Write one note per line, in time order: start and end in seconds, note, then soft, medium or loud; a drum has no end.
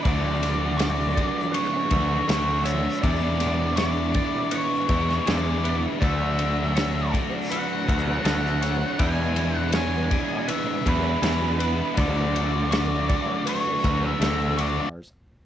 0.03 1.20 D2 medium
0.03 0.77 D3 medium
0.03 1.89 F#3 medium
0.03 0.42 A3 medium
0.03 0.42 D4 medium
0.03 0.40 F#4 medium
0.03 0.77 D5 medium
0.03 1.54 D5 loud
0.03 kick loud
0.03 ride medium
0.41 0.77 A3 medium
0.41 0.79 D4 medium
0.41 0.79 F#4 medium
0.41 snare soft
0.41 ride medium
0.78 1.52 D3 medium
0.78 1.16 A3 medium
0.78 1.16 D4 medium
0.78 1.14 F#4 medium
0.78 1.16 C#6 medium
0.78 snare loud
0.78 ride medium
1.15 1.52 A3 soft
1.15 1.53 D4 medium
1.15 1.53 F#4 medium
1.15 2.65 D5 medium
1.15 kick medium
1.15 ride medium
1.52 2.27 D3 medium
1.52 1.90 A3 medium
1.52 1.91 D4 medium
1.52 1.88 F#4 loud
1.52 2.27 B4 medium
1.52 2.28 C#5 medium
1.52 ride medium
1.90 2.20 D2 medium
1.90 2.26 D3 medium
1.90 2.27 F#3 medium
1.90 2.27 A3 medium
1.90 2.28 D4 medium
1.90 2.28 F#4 medium
1.90 kick medium
1.90 ride medium
2.28 2.86 D2 medium
2.28 3.00 D3 medium
2.28 3.01 F#3 medium
2.28 2.66 A3 medium
2.28 2.66 D4 medium
2.28 2.64 F#4 medium
2.28 2.65 A4 medium
2.28 2.64 C#5 medium
2.28 snare loud
2.28 ride medium
2.64 3.01 A3 medium
2.64 3.04 D4 medium
2.64 3.00 F#4 medium
2.64 3.01 C#5 medium
2.64 3.03 E5 medium
2.64 ride medium
3.02 3.77 E2 medium
3.02 4.19 E2 medium
3.02 3.78 B2 medium
3.02 3.41 E3 medium
3.02 3.41 G#3 loud
3.02 4.87 B3 medium
3.02 3.40 D4 loud
3.02 3.39 E4 loud
3.02 4.86 G#4 medium
3.02 3.79 D5 medium
3.02 3.78 D5 loud
3.02 kick loud
3.02 ride medium
3.40 3.75 E3 medium
3.40 3.75 G#3 medium
3.40 3.77 D4 medium
3.40 3.77 E4 medium
3.40 snare soft
3.40 ride medium
3.76 4.16 E3 medium
3.76 4.15 G#3 medium
3.76 4.15 D4 medium
3.76 4.14 E4 medium
3.76 4.54 D5 medium
3.76 4.14 C#6 medium
3.76 snare loud
3.76 ride medium
4.14 4.51 E3 medium
4.14 4.51 G#3 medium
4.14 4.53 D4 medium
4.14 4.52 E4 medium
4.14 5.29 D5 medium
4.14 kick medium
4.14 ride medium
4.51 5.26 E2 medium
4.51 5.26 B2 medium
4.51 4.90 E3 medium
4.51 4.90 G#3 medium
4.51 4.90 D4 medium
4.51 4.88 E4 medium
4.51 5.26 B4 medium
4.51 5.29 C#5 medium
4.51 ride medium
4.87 5.18 E2 medium
4.87 5.26 G#3 medium
4.87 5.24 B3 medium
4.87 5.27 D4 medium
4.87 5.27 E4 medium
4.87 5.23 G#4 medium
4.87 kick medium
4.87 ride medium
4.92 5.25 E3 soft
5.10 snare soft
5.26 5.85 E2 medium
5.26 5.64 E3 medium
5.26 5.63 G#3 medium
5.26 5.99 B3 medium
5.26 5.63 D4 medium
5.26 5.62 E4 medium
5.26 5.64 G#4 medium
5.26 6.00 G#4 medium
5.26 5.80 D5 medium
5.26 snare loud
5.26 ride medium
5.63 5.99 E3 soft
5.63 5.99 G#3 medium
5.63 6.00 D4 medium
5.63 5.98 E4 medium
5.63 6.00 B4 medium
5.63 ride medium
5.99 7.17 D2 medium
5.99 6.72 D3 medium
5.99 7.85 F#3 medium
5.99 6.37 A3 medium
5.99 6.37 D4 medium
5.99 6.35 F#4 medium
5.99 6.79 D5 medium
5.99 kick loud
5.99 ride medium
6.04 7.10 E5 medium
6.36 6.73 A3 medium
6.36 6.75 D4 medium
6.36 6.74 F#4 medium
6.36 ride medium
6.73 7.48 D3 medium
6.73 7.12 A3 medium
6.73 7.12 D4 medium
6.73 7.10 F#4 medium
6.73 7.12 C#5 medium
6.73 ride medium
6.78 snare medium
7.11 7.49 A3 medium
7.11 7.50 D4 medium
7.11 7.50 F#4 medium
7.11 8.61 D5 medium
7.11 kick medium
7.11 ride medium
7.49 8.22 D3 medium
7.49 7.87 A3 medium
7.49 7.87 D4 loud
7.49 7.85 F#4 loud
7.49 8.24 B4 medium
7.49 8.25 F#5 medium
7.49 ride medium
7.87 8.17 D2 medium
7.87 8.22 D3 medium
7.87 8.23 F#3 medium
7.87 8.23 A3 soft
7.87 8.25 D4 medium
7.87 8.24 F#4 medium
7.87 kick medium
7.87 ride medium
8.24 8.82 D2 medium
8.24 8.96 D3 medium
8.24 8.97 F#3 medium
8.24 8.62 A3 medium
8.24 8.61 D4 medium
8.24 8.60 F#4 medium
8.24 8.62 A4 medium
8.24 9.02 F#5 loud
8.24 snare loud
8.24 ride medium
8.61 8.97 A3 medium
8.61 9.00 D4 medium
8.61 8.96 F#4 medium
8.61 8.99 C#5 medium
8.61 ride medium
8.99 9.73 E2 medium
8.99 10.15 E2 medium
8.99 9.74 B2 medium
8.99 9.37 E3 medium
8.99 9.36 G#3 medium
8.99 10.83 B3 medium
8.99 9.37 D4 loud
8.99 9.35 E4 medium
8.99 10.84 G#4 medium
8.99 9.74 D5 medium
8.99 9.58 G#5 loud
8.99 kick medium
8.99 ride medium
9.36 9.73 E3 medium
9.36 9.74 G#3 medium
9.36 9.75 D4 medium
9.36 9.74 E4 medium
9.36 ride medium
9.58 9.74 F#5 loud
9.73 10.11 E3 medium
9.73 10.11 G#3 medium
9.73 10.11 D4 medium
9.73 10.09 E4 medium
9.73 10.10 C#5 medium
9.73 10.51 G#5 medium
9.73 snare loud
9.73 ride medium
10.10 10.47 E3 medium
10.10 10.48 G#3 medium
10.10 10.48 D4 medium
10.10 10.49 E4 medium
10.10 11.25 D5 medium
10.10 kick medium
10.10 ride medium
10.47 11.22 E2 medium
10.47 11.23 B2 medium
10.47 10.87 E3 medium
10.47 10.85 G#3 medium
10.47 10.87 D4 medium
10.47 10.84 E4 loud
10.47 11.22 B4 medium
10.47 10.87 E5 medium
10.47 ride medium
10.85 11.15 E2 medium
10.85 11.21 E3 medium
10.85 11.21 G#3 medium
10.85 11.21 B3 medium
10.85 11.23 D4 medium
10.85 11.23 E4 medium
10.85 11.20 G#4 medium
10.85 11.99 B4 medium
10.85 kick medium
10.85 ride medium
11.22 11.80 E2 medium
11.22 11.59 E3 medium
11.22 11.59 G#3 medium
11.22 11.96 B3 medium
11.22 11.59 D4 medium
11.22 11.58 E4 medium
11.22 11.59 G#4 medium
11.22 11.97 G#4 medium
11.22 snare loud
11.22 ride medium
11.59 11.95 E3 medium
11.59 11.95 G#3 medium
11.59 11.98 D4 medium
11.59 11.95 E4 medium
11.59 11.97 B4 medium
11.59 ride medium
11.97 13.13 D2 medium
11.97 12.70 D3 medium
11.97 13.82 F#3 medium
11.97 12.35 A3 loud
11.97 12.34 D4 medium
11.97 12.33 F#4 medium
11.97 12.71 D5 medium
11.97 13.48 D5 medium
11.97 kick loud
11.97 ride medium
12.34 12.71 A3 medium
12.34 12.72 D4 medium
12.34 12.71 F#4 medium
12.34 ride medium
12.71 13.46 D3 medium
12.71 13.09 A3 medium
12.71 13.09 D4 medium
12.71 13.08 F#4 medium
12.71 13.09 C#6 medium
12.71 snare loud
12.71 ride medium
13.09 13.46 A3 medium
13.09 13.47 D4 medium
13.09 13.47 F#4 medium
13.09 14.61 D5 medium
13.09 kick medium
13.09 ride medium
13.46 14.21 D3 medium
13.46 13.85 A3 medium
13.46 13.84 D4 loud
13.46 13.83 F#4 medium
13.46 14.20 B4 medium
13.46 14.05 C#5 medium
13.46 ride medium
13.84 14.13 D2 medium
13.84 14.19 D3 medium
13.84 14.20 F#3 medium
13.84 14.22 A3 soft
13.84 14.23 D4 medium
13.84 14.23 F#4 medium
13.84 kick medium
13.84 ride medium
14.04 14.61 E5 medium
14.20 14.78 D2 medium
14.20 14.90 D3 medium
14.20 14.90 F#3 medium
14.20 14.60 A3 medium
14.20 14.59 D4 medium
14.20 14.59 A4 medium
14.20 snare medium
14.20 ride medium
14.24 14.58 F#4 medium
14.58 14.90 A3 medium
14.58 14.90 D4 medium
14.58 14.90 F#4 medium
14.58 14.90 D5 medium
14.58 14.90 C#6 medium
14.58 ride medium